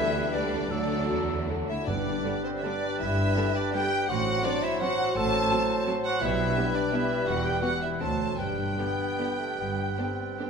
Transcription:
Already playing: D2 D3 G3 B3 D4 E4 G4 B4 E5 B5
0.14 G4
0.33 D3 G3 B3 D4 B4 D5 G5
0.53 C2 G4
0.70 D2 D3 F#3 A3 D4 A4
0.90 A3
1.09 E2 F#3 A4 D5
1.30 A4
1.50 F#3 A4 F#5
1.69 D2 E4 A4 E5
1.87 G1 G2 G3 D4 B4 D5
2.05 B3
2.24 D3 G3 B3 D4 D5
2.44 C4 B4 C5
2.57 E5
2.63 D3 G3 B3 D4 D5 G5
2.82 B4
3.00 G1 G2 E4 E5
3.18 B3
3.36 D3 G3 B3 D4 D5
3.55 D4 B4 D5
3.74 D3 G3 B3 D4 G4 G5
3.92 B4
4.08 A1 A2 F#3 F#4 C5 F#5
4.26 C4
4.45 F#3 C4 D4 C5 D5
4.63 E4 F#4 E5
4.81 F#3 C4 F#4 F#5
4.99 C5
5.16 A1 A2 A4 A5
5.33 C4
5.51 F#3 C4 C5
5.70 F#4
5.87 F#3 C4 F#5
6.04 F#4 C5 F#5
6.21 B1 B2 G3 E4 B4 E5
6.38 D4
6.55 G3 B3 D4 B4
6.74 D4 D5
6.92 G3 B3 D4 E4 E5
7.11 D5
7.26 E1 E2 E3 F#4 F#5
7.44 B3 G4 G5
7.62 G3 B3 E4 F#4 F#5
7.81 E4 G4 E5
8.00 D2 D3 F#3 C4 D4 F#4 A4 C5 A5
8.21 F#4 C5
8.38 G1 G2 G3 G4 B4 G5
8.58 D4
8.78 D3 B3 D4 G4
8.99 D5
9.19 D3 B3 D4 G4 G5
9.40 A3
9.58 G1 G2 B3
9.79 D4
9.98 D3 B3 C4 D4 G4 B4
10.19 D5
10.39 D3 B3 D4 G4 G5

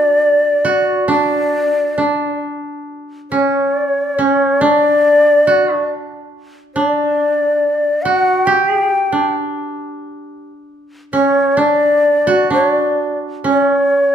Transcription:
Already playing: D4 F#4 D5
0.65 F#4
1.08 D4 D5
1.98 D4
3.31 C#4 C#5
4.18 C#4
4.61 D4 D5
5.47 F#4
5.74 D4
6.75 D4 D5
8.02 F#4 F#5
8.45 G4 G5
9.12 D4
11.13 C#4 C#5
11.57 D4 D5
12.27 F#4
12.50 D4 C#5
12.69 D5
13.44 C#4 C#5

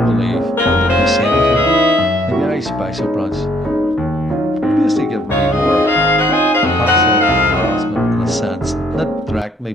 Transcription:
0.00 A#1 A#2
0.33 G#3 A#3 C4 C#4
0.57 G#3 C#4 F4 A#4
0.66 F1 F2
0.88 G#3 C#4 F4 C5
0.98 G#3 A#3 C4 C#4
1.21 B3 E4 G#4 D#5
1.32 C#2 C#3
1.53 B3 G#4 D#5 E5
1.65 E3 B3 C#4 D#4
1.98 F#2
2.31 G3 A#3 E4 F#4
2.65 B1
2.98 G#3 B3 C#4 D#4
3.31 F#1
3.64 G#3 B3 C#4 D#4
3.98 D#2
4.30 F#3 C#4 D#4 F4
4.63 G#2 C4
4.96 G#3 C4 F#4
5.29 C#2 G#3 D#4 F4 C#5
5.51 C4 F4 G#4 D#5
5.63 C4 C#4 D#4 F4
5.85 D#4 G#4 C5 F5
5.95 G#1
6.18 D#4 G#4 C5 F#5
6.29 C4 C#4 D#4 F4 C5 D#5 G#5
6.52 D#4 G#4 C5 F5
6.63 F2 C4 F#4 A4 D#5
6.86 D#4 A4 C5 F#5
6.96 F#3 A3 D#4 F4
7.19 D#4 A4 C5 F5
7.28 C2
7.51 C4 F#4 A4 D#5
7.61 F#3 A3 D#4 F4
7.96 A#1 A#2
8.27 G#3 A#3 C4 C#4
8.61 F1
8.94 G#3 A#3 C4 C#4
9.28 F1

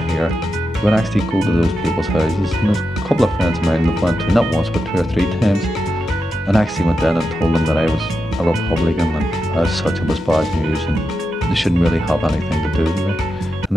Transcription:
Already playing: E3 E4 G#4
0.00 E1
0.07 B3 G#4, cross-stick, closed hi-hat, muted conga, low agogo
0.20 F#4
0.29 E4 G#4, kick, high conga
0.42 E1, muted clean electric guitar stroke, cross-stick, low agogo
0.52 E1 G#3 B4, closed hi-hat
0.74 A1 E4 B4 C#5, muted steel-string acoustic guitar stroke, kick, cross-stick, muted conga, low agogo
0.87 D#5
0.96 A1 B3 C#5, closed hi-hat, high conga
1.19 E4, kick, cross-stick, high conga, low agogo
1.31 A4
1.41 A2 A3 B4, closed hi-hat, muted conga
1.53 kick
1.63 F#1 F#3 F#4 A4, muted clean electric guitar stroke, kick, cross-stick, muted conga, low agogo
1.75 F#1 A4
1.85 F#4 A4, cross-stick, closed hi-hat, muted conga, low agogo
1.99 F#4
2.08 G#4 A4, kick, high conga
2.20 F#1 A4, cross-stick, low agogo
2.29 F#1 C#4, closed hi-hat, low conga
2.44 C#5
2.51 F#1 F#3 E4 B4, kick, cross-stick, muted conga, low agogo
2.65 C#5
2.74 F#1 E4 B4, closed hi-hat, high conga
2.96 B4, kick, cross-stick, high conga, low conga, low agogo
3.08 G#4
3.18 F#1 B3 A4, closed hi-hat, muted conga
3.31 kick
3.40 E1 E3 E4 B4, muted steel-string acoustic guitar stroke, kick, cross-stick, muted conga, low agogo
3.44 G#4
3.52 E1 G#4
3.62 B3 G#4, cross-stick, closed hi-hat, muted conga, low agogo
3.75 F#4
3.84 E4 G#4, kick, high conga
3.96 E1, muted clean electric guitar stroke, cross-stick, low agogo
4.07 G#1 G#3 B4, closed hi-hat
4.19 D#5
4.29 A1 A2 B3 E4 B4, muted clean electric guitar stroke, kick, cross-stick, muted conga, low agogo
4.42 D#5
4.51 A1 B3 C#5, closed hi-hat
4.74 E4, kick, cross-stick, high conga, low agogo
4.87 A4
4.96 G#1 A3, closed hi-hat, muted conga
5.09 kick
5.18 F#1 F#3 A4 C#5, muted steel-string acoustic guitar stroke, kick, cross-stick, muted conga, low agogo
5.32 F#1
5.41 D#4, cross-stick, closed hi-hat, muted conga, low agogo
5.54 F#4
5.63 G#4 A4, kick, high conga
5.75 F#1 A4, cross-stick, low agogo
5.86 F#1 C#4 A4, closed hi-hat, low conga
6.01 C#5
6.08 F#1 E4 B4, muted steel-string acoustic guitar stroke, kick, cross-stick, muted conga, low agogo
6.22 C#5
6.31 F#1 E4 B4, closed hi-hat
6.53 B4, kick, cross-stick, high conga, low conga, low agogo
6.67 G#4
6.76 D#2 B3 A4, closed hi-hat, muted conga
6.88 kick
6.98 E1 E3 B3 E4 G#4, kick, cross-stick, muted conga, low agogo
7.02 G#4
7.11 E1 G#4
7.20 B3 G#4, cross-stick, closed hi-hat, muted conga, low agogo
7.32 F#4
7.41 E4 G#4, kick, high conga
7.54 E1 B4, cross-stick, low agogo
7.65 E1 G#3 B4, closed hi-hat
7.77 D#5
7.87 A1 A2 B3 E4 C#5, muted steel-string acoustic guitar stroke, kick, cross-stick, muted conga, low agogo
8.00 D#5
8.10 A1 B3 C#5, closed hi-hat, high conga
8.31 E4, kick, cross-stick, high conga, low agogo
8.43 A4
8.54 A2 A3 B4, closed hi-hat
8.67 kick
8.76 F#1 F#3 F#4 A4 C#5, kick, cross-stick, muted conga, low agogo
8.88 F#1
8.98 F#4 A4, cross-stick, closed hi-hat, muted conga, low agogo
9.10 F#4
9.20 G#4 A4, kick, high conga
9.32 F#1 A4, cross-stick, low agogo
9.42 F#1 C#4 A4, closed hi-hat, low conga
9.53 C#5
9.64 F#1 F#3 E4 B4, kick, cross-stick, muted conga, low agogo
9.75 C#5
9.86 F#1 E4 B4, closed hi-hat, high conga
10.08 B4, kick, snare, high conga, low conga, low agogo
10.30 F#1 B3 A4, snare, muted conga
10.43 snare
10.52 E1 E4, muted steel-string acoustic guitar stroke, kick, cross-stick, muted conga, low agogo
10.64 B4
10.73 E1 G#4 B4, cross-stick, closed hi-hat, low agogo
10.87 C#2 B4
10.95 G#3 C#5, kick, high conga
11.09 cross-stick, low agogo
11.19 B3 C#5, closed hi-hat
11.32 B4
11.41 A1 A2 A3 E4 A4 B4, muted steel-string acoustic guitar stroke, kick, cross-stick, muted conga, high conga, low agogo
11.55 muted clean electric guitar stroke
11.63 A1 B4, closed hi-hat, muted conga
11.76 C#5
11.85 A1 A3 B4, kick, cross-stick, high conga, low agogo
11.99 A4
12.07 B3 C#5, closed hi-hat, muted conga
12.20 C#5
12.29 F#1 F#3, kick, cross-stick, muted conga, low agogo
12.33 muted steel-string acoustic guitar stroke
12.42 C#5
12.52 F#1 A4, cross-stick, closed hi-hat, low agogo
12.64 D#2 B4
12.73 C#4 C#5, kick, high conga
12.86 cross-stick, low agogo
12.97 F#4 C#5, closed hi-hat, low conga
13.09 B4
13.19 F#1 F#3 A4 B4, kick, cross-stick, muted conga, low agogo
13.30 muted clean electric guitar stroke
13.41 F#1 B4, closed hi-hat, muted conga, high conga
13.53 C#5

